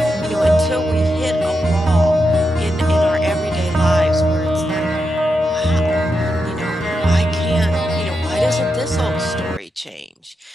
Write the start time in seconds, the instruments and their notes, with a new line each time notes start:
Already playing: tanpura D#2 A#2 D#3, sitar C#4
0.09 tabla te
0.22 sitar D#4, tabla ke
0.33 tabla te
0.42 tanpura D#3, tabla na, tabla ge
0.46 sitar D#4
0.70 sitar D#4
0.92 tabla tin, tabla ge
1.00 tanpura D#3
1.16 sitar D#4
1.40 sitar F#4, tabla te
1.59 tanpura D#2
1.63 sitar F4, tabla tin, tabla ge
1.86 sitar D#4, tabla na, tabla ge
2.11 sitar D#4
2.15 tanpura A#2
2.33 sitar F#4, tabla te
2.51 sitar F#4
2.55 sitar F4, tabla tin, tabla ge
2.74 tanpura D#3
2.80 sitar D#4, tabla na, tabla ge
3.03 sitar D#4
3.27 sitar F#4, tabla te
3.31 tanpura D#3
3.51 sitar F4, tabla tin, tabla ge
3.68 sitar F4
3.75 tanpura A#2, sitar D#4, tabla na, tabla ge
4.01 sitar D#4
4.22 sitar D#4, tabla tin, tabla ge
4.33 tanpura D#3
4.46 tabla na
4.58 tabla ke
4.69 sitar F#3, tabla na
4.81 sitar F3
4.91 sitar D#3, tanpura D#3, tabla na
5.18 tabla na
5.41 sitar D#4
5.50 tanpura D#2
5.64 sitar D#3, tabla tin, tabla ge
5.88 sitar F3, tabla na
6.05 tanpura A#2
6.12 sitar F#3, tabla te
6.24 tabla te
6.35 tabla ke
6.47 tabla te
6.58 sitar F3, tabla te
6.67 tanpura D#3, tabla te
6.80 sitar G#3, tabla ke
6.93 tabla te
6.98 sitar C4
7.04 sitar A#3, tabla na, tabla ge
7.23 tanpura D#3
7.29 sitar D#4
7.51 sitar D#4, tabla tin, tabla ge
7.71 sitar C4 C#4, tabla na
7.80 tanpura D#2
7.88 sitar A#3
7.97 tabla te
8.10 sitar C#4
8.20 sitar D#4, tabla te
8.33 sitar C4
8.38 tanpura A#2
8.45 sitar A#3, tabla na
8.58 sitar F3
8.90 sitar D#3, tabla tin, tabla ge
8.97 tanpura D#3
9.14 sitar F3, tabla na
9.38 sitar F#3, tabla te
9.51 tanpura D#3, tabla te